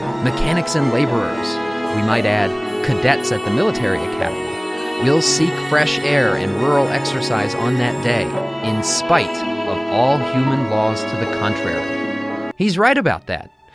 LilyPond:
<<
  \new Staff \with { instrumentName = "Violin" } { \time 4/4 \key cis \dorian \tempo 4 = 58 r4 gis'4 fis'2 | fis'2 cis'2 | e'2 cis''2 | }
  \new Staff \with { instrumentName = "Ambient pad" } { \time 4/4 \key cis \dorian <b e' gis'>1 | <ais fis' gis'>1 | <b e' gis'>1 | }
  \new Staff \with { instrumentName = "Cello" } { \time 4/4 \key cis \dorian e'2 fis'8 gis'8 fis'8 e'8 | dis'4 cis'4 dis'4 cis'8 dis'8 | e'4 e'2 cis'4 | }
  \new Staff \with { instrumentName = "Upright piano" } { \time 4/4 \key cis \dorian << { r4 e''4 dis''2 | cis''2 ais'2 | cis''2 ais''2 | } \\ { cis,16 <e' gis'>16 b16 <e' gis'>16 gis,16 <e' gis'>16 b16 <e' gis'>16 gis,16 <e' gis'>16 gis,16 <e' gis'>16 b16 <e' gis'>16 gis,16 <e' gis'>16 | fis,16 <fis' gis'>16 ais16 <fis' gis'>16 cis16 <fis' gis'>16 ais16 <fis' gis'>16 cis,16 <fis' gis'>16 cis16 <fis' gis'>16 ais16 <fis' gis'>16 cis16 <fis' gis'>16 | cis,16 <e' gis'>16 b16 <e' gis'>16 gis,16 <e' gis'>16 b16 <e' gis'>16 gis,16 <e' gis'>16 gis,16 <e' gis'>16 b16 <e' gis'>16 gis,16 <e' gis'>16 | } >> }
>>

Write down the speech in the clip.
mechanics and laborers, we might add, cadets at the military academy, will seek fresh air and rural exercise on that day, in spite of all human laws to the contrary. He's right about that.